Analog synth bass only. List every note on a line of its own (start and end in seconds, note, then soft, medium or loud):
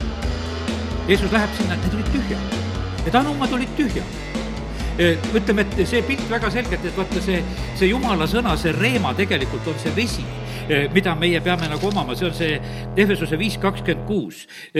0.00 0.22 D2 loud
0.23 0.65 E2 loud
0.71 1.13 E2 loud
1.13 1.56 D2 loud
1.63 2.04 F#2 loud
2.06 2.48 C2 medium
2.55 2.96 F#2 loud
2.98 3.40 E1 medium
3.45 3.86 G1 medium
3.90 4.10 D1 loud
4.13 4.34 G1 medium
4.36 4.78 G#1 loud
4.80 5.01 A1 medium
5.03 5.24 F#2 medium
5.28 5.69 C2 medium
5.72 6.15 E2 loud
6.19 6.61 F#1 loud
6.65 7.07 G1 medium
7.10 7.52 B1 medium
7.58 7.77 E1 loud
7.78 8.00 B1 medium
8.02 8.45 C2 loud
8.49 8.70 D2 medium
8.73 8.93 B2 medium
8.95 9.37 F#2 medium
9.40 9.83 A2 loud
9.88 10.08 F#2 medium
10.09 14.12 E1 loud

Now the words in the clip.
Jeesus läheb sinna, need olid tühjad. Need anumad olid tühjad ütleme, et see pilt väga selgelt, et vaata, see, see jumala sõna, see reema tegelikult on see vesi, mida meie peame nagu omama, see on see Ehvesuse viis kakskümmend kuus.